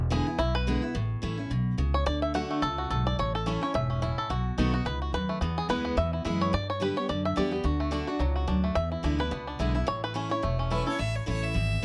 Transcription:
Already playing: E1 E2
0.10 D3 G#3 B3 E4 G#4
0.27 B3 E4
0.38 B1 B2 E4
0.55 B4
0.67 D3 G#3 B3 E4
0.82 B3 E4
0.94 A1 A2
1.22 A1 E3 A3 C#4 E4
1.38 C#4 E4
1.50 B1 B2
1.78 C#2 C#3
1.94 C#5
2.06 D2 D3 D5
2.22 E5
2.34 D3 A3 D4 F#4 F#5
2.51 A3
2.62 C#2 C#3 A4
2.78 F#4
2.90 B1 G#2 A4
3.07 D5
3.19 A1 A2 C#5
3.35 A4
3.46 E3 A3 C#4 E4
3.61 C#4 E4 C#5
3.74 E1 G#2 E5
3.90 C#4
4.02 A2 E4
4.18 A4
4.29 B1 B2 F#4
4.57 B1 D#3 A3 B3 D#4 F#4
4.73 B3 F#4
4.85 C#2 G#2 B4
5.02 F#4
5.13 D#2 F#2 B4
5.29 A3
5.41 E2 B3
5.58 G#4
5.69 D2 E3 G#3 B3 E4 B4
5.85 B3
5.97 E2 E5
6.13 E4
6.25 F#2 E3 G#3 B3 E4
6.41 C#5
6.53 G2 D5
6.70 C#5
6.80 D3 G3 B3 G4 B4
6.96 B3 G4 C#5
7.09 F#2 D3 D5
7.25 E5
7.36 E2 D3 G3 B3 G4 D5
7.51 B3 G4
7.64 D2 D3 F#4
7.80 A3
7.91 D3 A3 D4 F#4
8.07 D4 F#4
8.19 C#2 G#2 F#3
8.36 F#4
8.47 D2 F#2 D4
8.64 A3
8.75 E2 E5
8.92 E4
9.03 D2 D3 G#3 B3 D4 E4
9.18 B3 E4 B4
9.31 C#2 B2 B3
9.47 D4
9.59 B1 D3 G#3 B3 E4
9.75 B3 E4
9.87 A2 C#5
10.04 B4
10.14 E3 A3 C#4 E4
10.30 C#4 E4 C#5
10.42 E1 E2 A3
10.59 C#4
10.70 E3 A3 C#4 E4 B4
10.86 C#4 E4 A4 C#5
10.99 A1 A2 E5
11.15 C#5
11.26 A1 E3 A3 C#4 E4 C#5
11.44 E5
11.54 G#1 E2

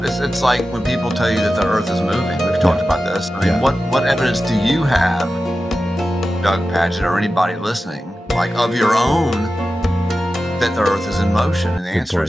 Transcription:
Already playing: A#1
0.06 F3 A#3 C#4 F4 F5, high bongo
0.33 C#5, high bongo
0.58 F3 A#3 C#4 F4 A#4 C#5, high bongo
0.84 F2 D#5, high bongo
1.10 A#3 A#4 C#5, muted steel-string acoustic guitar stroke, high bongo
1.35 A#3 C#4 F4 A#4 C#5 D#5, high bongo
1.61 F2 F3 A#3 C#4 F4, high bongo, low bongo
1.86 F3 A#3 C#4 F4 C#5 F5
2.12 C3 D#3 A3 C4 F4 F5, high bongo
2.38 A3 A4 C5 D#5, high bongo
2.64 D#3 A3 C4 F4, high bongo
2.89 F2 F3 F4 F5
3.15 muted steel-string acoustic guitar stroke, high bongo
3.41 D#3 F3 A3 C4 F4 F5, high bongo
3.66 A#1 D#3 A3 C4 F4, high bongo, low bongo
3.91 D#3 F3 A3 C4 F4 D#5 F5, high bongo
4.17 F3 A#3 C#4 F4 C#5 F5, high bongo
4.44 A4, high bongo
4.69 F3 A#3 C#4 F4 A#4 C#5, high bongo
4.95 F2 A#4, high bongo
5.20 A#3 A#4 C#5, muted steel-string acoustic guitar stroke, high bongo
5.45 A#3 C#4 F4 A#4 C#5, high bongo
5.71 F2 F3 A#3 C#4 F4 A#4, high bongo, low bongo
5.97 F3 A#3 C#4 F4 A4 F5
6.23 C3 D#3 A3 C4 F4, high bongo
6.49 A3 A4 C5, high bongo
6.75 D#3 A3 C4 F4, high bongo
7.00 A2 F3 F4 F5
8.29 A#2 F3 A#3 C#4 F4 F5, high bongo
8.55 A#3 C#4 F4
8.80 F3 A#3 C#4 F4 A#4 A#5, high bongo
9.07 F2 F3 F4 F5, high bongo
9.32 A4, muted steel-string acoustic guitar stroke, high bongo
9.57 A#3 C#4 F4 C#5 C#6, high bongo
9.83 F2 F3 A#3 C#4 F4, high bongo, low bongo
10.09 A#3 C#4 F4 A#4 F5 F6, high bongo
10.34 C3 D#3 A3 C4 F4 C5, high bongo
10.60 A3 C4 F4 C5 C6, high bongo
10.85 C3 D#3 A3 C4 F4 C5, high bongo
11.11 F2 F4 F5 F6
11.37 muted steel-string acoustic guitar stroke, high bongo
11.63 A3 C4 F4 A4 A5, high bongo

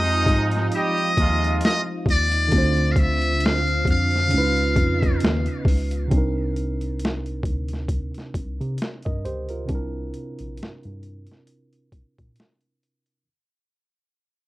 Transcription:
Already playing: F2 C3 F3 G#3 C4 D#4 F4 G4 D#5
0.09 closed hi-hat
0.26 G#2, kick, closed hi-hat
0.52 closed hi-hat
0.56 snare
0.72 G3 D#4 G4 D#5, closed hi-hat
0.98 closed hi-hat
1.17 D#2 C3 G#3 F4, kick, closed hi-hat
1.44 closed hi-hat
1.61 closed hi-hat
1.65 D#5, snare
2.06 D#2 D5, kick, closed hi-hat
2.32 closed hi-hat
2.48 D3 D4, kick, closed hi-hat
2.53 D2 D3 C4 F4
2.58 C5
2.77 closed hi-hat
2.92 F5
2.96 E5, kick, closed hi-hat
3.22 closed hi-hat
3.40 closed hi-hat
3.45 F5, snare
3.67 closed hi-hat
3.85 F2, kick, closed hi-hat
3.90 F5
4.11 closed hi-hat
4.15 snare
4.28 C#3 B3 C#4 D#4 F4, closed hi-hat
4.33 C#2 D#4 E4
4.38 B4
4.42 F4
4.57 closed hi-hat
4.76 F2, kick, closed hi-hat
5.02 kick, closed hi-hat
5.20 D#2, closed hi-hat
5.24 snare
5.45 closed hi-hat
5.65 C#2, kick, open hi-hat
5.91 closed hi-hat
6.07 C3 C4, kick, closed hi-hat
6.12 C2 D4 D#4
6.17 A#4
6.56 closed hi-hat
6.81 closed hi-hat
6.99 closed hi-hat
7.05 snare
7.26 closed hi-hat
7.43 D2, kick, closed hi-hat
7.68 closed hi-hat
7.73 snare
7.88 kick, closed hi-hat
8.14 snare, closed hi-hat
8.34 C2, kick, closed hi-hat
8.61 C3, closed hi-hat
8.78 closed hi-hat
8.82 snare
9.03 A#4 D#5, kick, closed hi-hat
9.07 G2
9.25 C#2 G4 C5, closed hi-hat
9.49 F4 A#4, closed hi-hat
9.65 C3 C4, kick, closed hi-hat
9.70 C2 D4 E4
9.75 A#4
10.14 closed hi-hat
10.39 A#1, closed hi-hat
10.57 G2, closed hi-hat
10.63 snare
10.83 G2, closed hi-hat
11.03 closed hi-hat
11.27 closed hi-hat
11.31 snare
11.47 closed hi-hat
11.73 closed hi-hat
11.92 A#2, kick, closed hi-hat
12.18 A#2, kick, closed hi-hat
12.36 closed hi-hat
12.40 snare
12.61 closed hi-hat
12.83 closed hi-hat
13.06 closed hi-hat

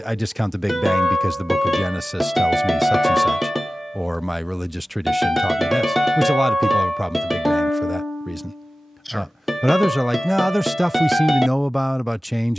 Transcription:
Already playing: A4
0.69 B4
0.85 C#5
1.50 C#5
1.66 C#5
1.73 D5
2.20 E5
2.36 F#5
2.52 D5
2.69 E5
2.81 F#5
2.94 D5
3.04 C#5
3.16 D5
3.27 E5
3.42 D5
3.56 D5
5.07 F#5
5.22 G5
5.36 F#5
5.50 E5
5.61 D5
5.71 C#5
5.83 D5
5.96 F#5
6.07 D5
6.21 C#5
6.63 C#5
6.71 D5
7.15 E5
7.30 D5
7.45 D4
9.48 D5
9.68 C#5
9.83 D5
10.14 E5
10.38 D5
10.66 E5
10.94 F#5
11.12 G5
11.29 F#5
11.42 E5

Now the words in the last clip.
I discount the Big Bang because the Book of Genesis tells me such and such, or my religious tradition taught me this. Which a lot of people have a problem with the Big Bang for that reason. Sure. Uh, but others are like, no, other stuff we seem to know about about change